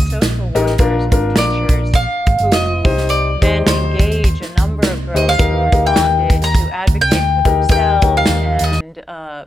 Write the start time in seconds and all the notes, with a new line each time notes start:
Already playing: D#5
0.10 C2, closed hi-hat
0.21 A#1, snare, closed hi-hat
0.55 A1 D#4 G4 A#4, closed hi-hat
0.66 snare
0.78 A#1 D4 F4 A#4, kick, closed hi-hat
1.12 G#1 D4 F4 A#4, kick, closed hi-hat
1.36 A#1 D5, snare, closed hi-hat
1.69 A#1, kick, closed hi-hat
1.94 F5, kick, closed hi-hat
2.27 G#1, kick, closed hi-hat
2.38 G1, closed hi-hat
2.52 F1 D#5, snare, closed hi-hat
2.84 C2 D#4 G4 C5, kick, open hi-hat
2.97 snare
3.09 D5, closed hi-hat
3.42 D#2 D#4 G4 C5, kick, closed hi-hat
3.66 D2 C5, snare, closed hi-hat
3.99 D#2, kick, closed hi-hat
4.12 closed hi-hat
4.24 kick, closed hi-hat
4.42 snare
4.58 D#2, kick, closed hi-hat
4.69 D2
4.82 C2, snare, closed hi-hat
5.14 D2 D#4 G4 C5 D#5, closed hi-hat
5.28 F5, snare
5.38 D#2 D#4 G4 A#4, kick, closed hi-hat
5.72 D2 D#4 G4 A#4, kick, closed hi-hat
5.86 G5
5.96 D#2, snare, closed hi-hat
6.30 D#2, kick, closed hi-hat
6.42 A#5, snare, closed hi-hat
6.55 kick, closed hi-hat
6.87 D2, kick, closed hi-hat
7.01 C2 G5
7.11 D2, snare, closed hi-hat
7.45 D2 D#4 G4 A#4, kick, closed hi-hat
7.69 D#2 D#4 G4 A#4 G5, kick, closed hi-hat
8.02 D2 D#4 G4 A#4, kick, closed hi-hat
8.17 F5
8.26 D#2, snare, closed hi-hat
8.59 D#2, closed hi-hat
8.64 D#5
8.72 snare